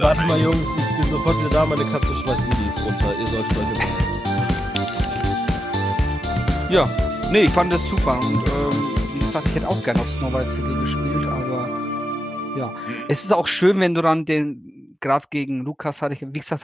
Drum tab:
CC |----------------|----------------|----------------|----------------|
HH |xxxxxxxxxxxxxxxx|xxxxxxxxxxxxxxxx|xxxxxxxxxxxxxxxx|xxxxxxxxxxxxxxxx|
TB |xxxxxxxxxxxxxxxx|xxxxxxxxxxxxxxxx|xxxxxxxxxxxxxxxx|xxxxxxxxxxxxxxxx|
CP |----x-------x---|----x-------x---|----x-------x---|----x-------x---|
SD |----o-o-----o---|----o-------o---|----o-------o---|----o-------o---|
T1 |---o---o--------|---o---o--------|---o------------|---o---o--------|
BD |o---o---o-o-o---|o---o---o---o---|o---o---o-o-o---|o---o---o---o---|

CC |----------------|x---------------|----------------|
HH |xxxxxxxxxxxxxxxx|----------------|----------------|
TB |xxxxxxxxxxxxxxxx|----------------|----------------|
CP |----x-------x---|----------------|----------------|
SD |----o-o-----o---|o---------------|----------------|
T1 |---o------------|----------------|----------------|
BD |o---o---o-o-o---|o---------------|----------------|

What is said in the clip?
warte mal. Jungs, ich bin sofort wieder da. Meine Katze schmeißt Minis runter. Ihr solltet euch unterhalten. Ja. Nee, ich fand das super. Und ähm, wie gesagt, ich hätte auch gerne auf Snow White City gespielt, aber Mhm. es ist auch schön, wenn du dann den, gerade gegen Lukas hatte ich, wie gesagt,